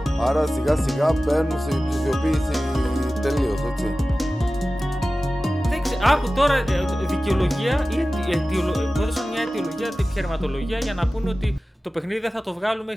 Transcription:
<<
  \new Staff \with { instrumentName = "Synth bell" } { \time 4/4 \key des \major \tempo 4 = 145 ees'''2. r4 | des'''4 ees'''8 f'''8 ees'''8 des'''4. | c'''2. r4 | bes''4 c'''8 bes''4 des'''4. |
ees'''2. r4 | des'''4 ees'''8 f'''8 ees'''8 des'''4. | r1 | }
  \new Staff \with { instrumentName = "Woodwind section" } { \time 4/4 \key des \major << { <ees' aes''>1~ | <ees' aes''>1 | <ges bes''>1~ | <ges bes''>1 |
<ees' aes''>1~ | <ees' aes''>1 | r1 | } \\ { des''1~ | des''1~ | des''1~ | des''1 |
des''1~ | des''1 | r1 | } >> }
  \new Staff \with { instrumentName = "Clean electric guitar" } { \time 4/4 \key des \major des'4 ees'8 c'8 des'8 ees'4 f'8 | ees'4 des'8 ees'8 f'8 ees'4. | des'4 ees'8 des'8 ees'8 f'4 ges'8 | f'4 ees'8 f'8 ges'8 aes'4 bes'8 |
des'4 ees'8 c'8 des'8 ees'4 f'8 | ees'4 des'8 ees'8 f'8 ees'4. | r1 | }
  \new Staff \with { instrumentName = "Synth pluck" } { \time 4/4 \key des \major ees8 aes8 des'8 ees'8 ees''8 ees'8 des'8 aes8 | ees8 aes8 des'8 ees'8 ees''8 ees'8 des'8 aes8 | ges,8 des8 ges8 bes8 des'8 bes8 ges8 des8 | ges,8 des8 ges8 bes8 des'8 bes8 ges8 des8 |
ees8 aes8 des'8 ees'8 ees''8 ees'8 des'8 aes8 | ees8 aes8 des'8 ees'8 ees''8 ees'8 des'8 aes8 | ges,8 des8 ges8 bes8 des'8 bes8 ges8 des8 | }
  \new Staff \with { instrumentName = "808-style bass" } { \clef bass \time 4/4 \key des \major des,4. f,16 des8. des,4. | des,4 des,8 des,4 des,4. | ges,,4. ges,,16 ges,,8 bes,16 ges,,4. | ges,,4 ges,8 ges,,4 ges,,4. |
des,4. f,16 des8. des,4. | des,4 des,8 des,8 r2 | ges,,2~ ges,,8 ges,,4 ges,,8 | }
  \new DrumStaff \with { instrumentName = "Drums" } \drummode { \time 4/4 <hh bd>8 hh8 hh8 <hh bd>16 bd16 \tuplet 3/2 { <hh sn>16 r16 r16 <hh bd>16 hh16 hh16 } hh8 hh16 hh16 | hh8 hho8 hh8 <hh bd>8 <hh sn>8 <hh bd>16 ss16 \tuplet 3/2 { hh16 hh16 hh16 hh16 hh16 hh16 } | <hh bd>8 hh8 hh8 <hh bd>16 bd16 \tuplet 3/2 { <hh sn>16 r16 r16 <hh bd>16 hh16 hh16 } hh8 hh16 hh16 | hh8 hh8 hh8 <hh bd>8 <hh sn>8 <hh bd>16 ss16 hh8 hh8 |
<hh bd>8 hh8 hh8 <hh bd>16 bd16 \tuplet 3/2 { <hh sn>16 r16 r16 <hh bd>16 hh16 hh16 } hh8 hh16 hh16 | hh8 hho8 hh8 <hh bd>8 <hh sn>8 hh16 ss16 \tuplet 3/2 { hh16 hh16 hh16 hh16 hh16 hh16 } | <cymc bd>4 r4 sn8 bd8 r8 bd8 | }
>>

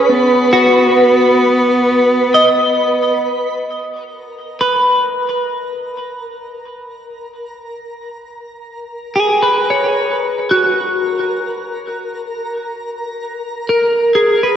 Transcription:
<<
  \new Staff \with { instrumentName = "Synth texture" } { \time 4/4 \key b \major \tempo 4 = 66 <b' b'''>1 | <ais' ais''>1~ | <ais' ais''>1~ | <ais' ais''>1 | }
  \new Staff \with { instrumentName = "Clean electric guitar" } { \time 4/4 \key b \major <gis' cis''>8 fis'2 dis''4.~ | dis''8 r8 b'2 r4 | r2 gis'16 b'16 cis''4 fis'8~ | fis'8 r2 r8 ais'8 gis'16 b'16 | }
  \new Staff \with { instrumentName = "Cello" } { \time 4/4 \key b \major b2.~ b8 r8 | r1 | r1 | r1 | }
>>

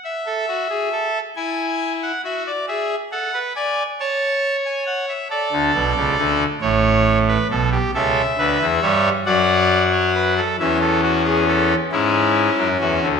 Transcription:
<<
  \new Staff \with { instrumentName = "Pipe organ" } { \time 6/8 \key a \mixolydian \tempo 4. = 45 << { e''4. gis''8. fis''16 e''16 d''16 | e''8 fis''8 gis''8 a''8. gis''16 fis''16 e''16 | d''4. cis''4. | e''4. fis''4. |
e''16 a'16 fis'16 gis'16 a'8 e'4 fis'8 | } \\ { r16 a'16 fis'16 gis'16 a'8 e'4 fis'8 | gis'8 a'16 b'16 d''8 cis''4. | a'4. r8. b'16 a'16 g'16 | a'8 b'8 cis''8 d''8. cis''16 b'16 a'16 |
cis'4. cis'4. | } >> }
  \new Staff \with { instrumentName = "Pipe organ" } { \clef bass \time 6/8 \key a \mixolydian r2. | r2. | r16 <d, d>16 <b,, b,>16 <cis, cis>16 <d, d>8 <a,, a,>4 <b,, b,>8 | <cis, cis>8 <d, d>16 <e, e>16 <g, g>8 <fis, fis>4. |
<e, e>4. <gis, gis>8. <fis, fis>16 <e, e>16 <d, d>16 | }
>>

